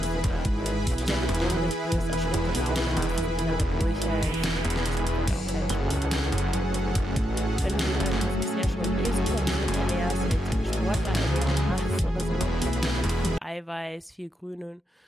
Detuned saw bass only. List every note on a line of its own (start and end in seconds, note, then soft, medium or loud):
0.24 0.43 E1 loud
1.29 1.48 E1 loud
2.34 2.53 E1 loud
2.97 3.16 E1 loud
3.60 3.79 E1 loud
4.65 5.26 E1 loud
5.69 5.89 F#1 loud
6.32 6.52 F#1 loud
6.95 7.15 F#1 loud
8.00 8.20 F#1 loud
9.05 9.25 F#1 loud
9.68 9.87 F#1 loud
10.31 10.50 F#1 loud
10.94 11.24 A1 loud
11.26 11.66 C#2 loud
12.41 12.60 E1 loud
13.04 13.23 E1 loud